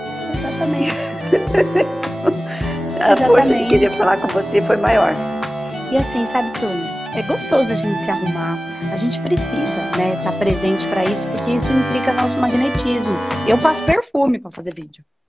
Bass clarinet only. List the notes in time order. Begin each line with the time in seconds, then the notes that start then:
0.06 G2
0.34 A2
1.19 G2
1.48 A2
2.61 E2
3.04 E2
3.18 E2
3.74 E2
4.31 E2
4.59 C2
4.87 D2
5.72 C2
5.99 D2
9.37 C2
10.22 G2
10.50 C2
11.35 F#2
11.62 G2
12.48 G2
13.04 F#2
13.60 E2
13.88 F#2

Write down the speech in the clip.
Exatamente. a Exatamente. força de querer falar com você foi maior. E assim, sabe, Sônia, é gostoso a gente se arrumar. A gente precisa, né, estar tá presente para isso, porque isso implica nosso magnetismo. Eu passo perfume para fazer vídeo.